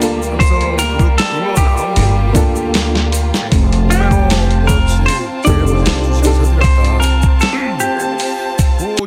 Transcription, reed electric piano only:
0.00 0.17 A#3 medium
0.00 0.18 D4 medium
0.00 0.19 F4 medium
0.00 0.20 A4 medium
2.33 3.07 A#3 medium
2.33 3.08 D4 medium
2.33 3.09 F4 medium
2.33 3.09 A4 loud
5.44 6.19 D4 medium
5.44 6.20 D#4 medium
5.44 6.20 G4 medium
5.49 6.21 A4 loud
6.22 6.41 D4 medium
6.22 6.42 D#4 medium
6.22 6.42 G4 medium
6.27 6.43 A4 medium

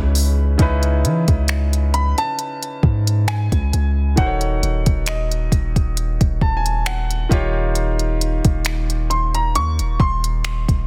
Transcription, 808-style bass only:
0.00 0.57 C#2 loud
0.59 1.06 C#2 loud
1.05 1.27 E3 medium
1.28 2.14 C#2 loud
2.83 3.49 G#2 medium
3.52 3.72 C#2 loud
3.74 4.16 C#2 loud
4.18 4.61 D#1 loud
4.63 4.86 D#1 medium
4.87 5.49 D#1 loud
5.52 6.18 D#1 loud
6.21 7.27 D#1 loud
7.31 8.41 D#1 loud
8.45 9.57 D#1 loud
9.55 9.81 D#2 medium
9.80 9.99 D#1 loud
10.00 10.66 D#1 loud
10.69 10.87 D#1 loud

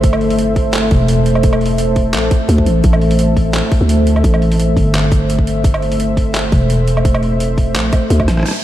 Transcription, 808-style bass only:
0.00 0.90 G1 medium
0.91 2.15 E1 medium
2.14 2.30 A#1 medium
2.49 2.65 D2 loud
2.66 2.83 A1 medium
2.84 3.62 A1 loud
3.81 4.23 D2 medium
4.24 4.76 A1 loud
4.77 6.51 G1 medium
6.52 7.77 E1 medium
7.75 7.91 A#1 medium
8.10 8.27 D2 loud
8.28 8.44 A1 medium

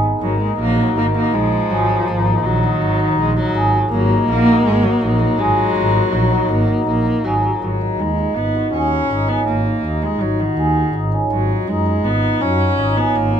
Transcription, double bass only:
0.00 0.17 G#1 medium
0.22 0.55 G#1 medium
0.59 0.92 A#1 medium
0.96 1.29 G#1 medium
1.34 1.66 A#1 medium
1.71 2.03 G#1 medium
2.08 2.40 G#1 medium
2.45 2.77 A#1 medium
2.82 3.14 G#1 medium
3.18 3.51 A#1 medium
3.55 3.88 G#1 medium
3.91 4.24 G#1 loud
4.29 4.61 A#1 medium
4.65 4.97 G#1 medium
5.02 5.34 A#1 medium
5.39 5.71 G#1 medium
5.76 6.08 G#1 medium
6.12 6.45 A#1 medium
6.50 6.82 G#1 medium
6.87 7.20 A#1 medium
7.25 7.58 G#1 medium
7.63 7.96 G#1 medium
8.00 8.33 D#2 medium
8.37 8.70 G#1 medium
8.74 9.07 D#2 medium
9.11 9.43 G#1 medium
9.48 9.80 G#1 medium
9.85 10.17 D#2 medium
10.21 10.54 G#1 medium
10.58 10.90 D#2 medium
10.95 11.27 G#1 medium
11.31 11.64 G#1 medium
11.68 12.01 F#2 medium
12.05 12.38 G#1 medium
12.42 12.74 F#2 medium
12.79 13.12 G#1 medium
13.17 13.39 G#1 medium

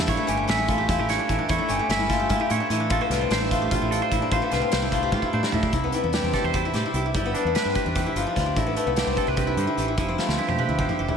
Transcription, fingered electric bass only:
0.08 0.17 A1 medium
0.28 0.47 G1 medium
0.48 0.86 A1 medium
0.89 0.98 E2 medium
0.99 1.17 A1 medium
1.29 1.39 A1 medium
1.49 1.59 E2 medium
1.69 1.79 G1 medium
1.89 2.31 G1 medium
2.30 2.39 A2 medium
2.50 2.60 A2 medium
2.70 2.89 A2 medium
2.90 3.00 A1 medium
3.10 3.29 C2 medium
3.31 3.68 A1 medium
3.72 3.81 A1 medium
3.81 4.00 A1 medium
4.12 4.21 A1 medium
4.31 4.41 A1 medium
4.52 4.62 C2 medium
4.73 5.14 C2 medium
5.12 5.22 A2 medium
5.33 5.42 A2 medium
5.54 5.72 A2 medium
5.73 5.92 C2 medium
6.04 6.22 E2 medium
6.23 6.33 E2 medium
6.44 6.72 E2 medium
6.74 6.83 A2 medium
6.94 7.16 C2 medium
7.15 7.33 G1 medium
7.45 7.54 E2 medium
7.65 7.74 G2 medium
7.86 8.04 E2 medium
8.15 8.25 G1 medium
8.37 8.55 D2 medium
8.56 8.75 A1 medium
8.86 9.05 C2 medium
9.07 9.16 C2 medium
9.27 9.55 C2 medium
9.57 9.66 G2 medium
9.77 9.99 A1 medium
9.98 10.16 F1 medium
10.28 10.37 D2 medium
10.48 10.58 F2 medium
10.68 10.87 D2 medium
10.99 11.08 F1 medium

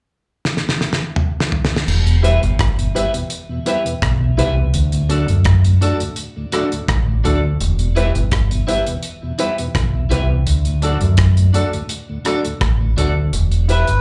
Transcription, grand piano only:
2.23 2.38 E4 medium
2.23 2.38 G4 medium
2.23 2.39 B4 medium
2.95 3.10 E4 medium
2.95 3.10 G4 medium
2.95 3.10 B4 loud
3.66 3.81 E4 medium
3.66 3.81 G4 medium
3.66 3.82 B4 medium
4.38 4.53 E4 medium
4.38 4.53 G4 medium
4.38 4.53 B4 loud
5.09 5.24 D4 medium
5.09 5.25 F#4 medium
5.09 5.25 A4 medium
5.81 5.96 D4 medium
5.81 5.96 F#4 medium
5.81 5.96 A4 medium
6.52 6.67 D4 medium
6.52 6.68 F#4 medium
6.52 6.68 A4 medium
7.24 7.39 D4 medium
7.24 7.39 F#4 medium
7.24 7.40 A4 loud
7.96 8.11 E4 medium
7.96 8.11 G4 medium
7.96 8.11 B4 loud
8.67 8.82 E4 medium
8.67 8.82 G4 medium
8.67 8.83 B4 medium
9.39 9.54 E4 medium
9.39 9.54 G4 medium
9.39 9.54 B4 loud
10.11 10.25 E4 medium
10.11 10.26 G4 medium
10.11 10.26 B4 medium
10.82 10.97 D4 medium
10.82 10.97 F#4 medium
10.82 10.97 A4 loud
11.54 11.68 D4 medium
11.54 11.69 F#4 medium
11.54 11.69 A4 medium
12.25 12.40 D4 medium
12.25 12.40 F#4 medium
12.25 12.41 A4 medium
12.97 13.12 D4 medium
12.97 13.12 F#4 medium
12.97 13.12 A4 medium
13.68 13.83 E4 medium
13.68 13.84 G4 medium
13.68 13.84 B4 medium

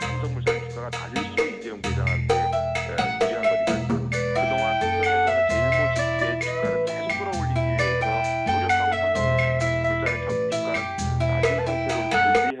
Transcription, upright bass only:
0.01 1.09 E1 medium
1.15 1.80 F#1 loud
1.84 2.92 E1 loud
2.98 3.63 A1 loud
3.67 4.75 E1 loud
4.81 5.45 F#1 medium
5.49 6.57 E1 medium
6.63 7.06 A1 loud
7.09 7.31 F#1 medium
7.33 8.40 E1 loud
8.46 9.11 F#1 loud
9.15 10.23 E1 loud
10.29 10.72 A1 loud
10.75 10.96 F#1 medium
10.98 12.06 E1 medium
12.12 12.50 F#1 loud

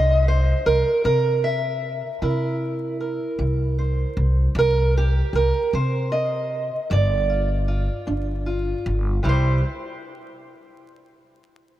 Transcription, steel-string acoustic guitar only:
0.00 0.58 C3 medium
0.00 0.27 D#5 loud
0.28 0.67 C5 medium
0.66 1.04 A#4 loud
1.04 1.75 G3 medium
1.04 1.44 A#4 loud
1.44 3.00 E5 medium
2.22 2.92 C3 medium
2.22 4.52 E4 medium
2.22 2.99 A#4 medium
3.00 4.52 A#4 medium
3.39 4.09 G3 medium
3.78 4.52 C5 medium
4.56 5.27 C3 medium
4.56 4.97 A#4 loud
4.97 5.35 G4 loud
5.35 5.74 A#4 loud
5.73 6.43 G3 medium
5.73 6.11 C5 medium
6.12 6.90 D#5 medium
6.90 7.61 G3 medium
6.90 9.26 D5 medium
7.29 7.67 F4 soft
7.68 8.45 F4 medium
8.07 8.78 D4 medium
8.46 9.20 F4 medium
9.23 9.59 C3 medium
9.23 9.59 G3 medium
9.23 9.60 E4 medium
9.23 9.60 G4 medium
9.29 9.63 C5 medium

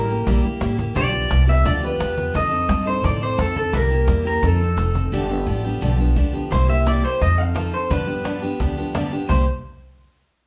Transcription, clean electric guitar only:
0.00 0.39 A#4 medium
0.97 1.45 D5 loud
1.49 1.66 E5 loud
1.66 1.84 D5 loud
1.84 2.36 B4 loud
2.36 2.87 D#5 loud
2.87 3.03 C5 medium
3.05 3.23 D5 loud
3.23 3.39 C5 medium
3.40 3.56 A4 medium
3.57 3.74 A4 medium
3.74 4.26 A#4 loud
4.27 4.45 A#4 medium
4.45 5.83 A4 medium
6.52 6.69 C5 medium
6.70 6.87 E5 medium
6.88 7.05 D5 medium
7.04 7.20 C5 medium
7.22 7.38 D#5 loud
7.38 7.74 F5 loud
7.74 7.90 C5 medium
7.90 8.94 B4 medium
9.29 9.45 C5 medium

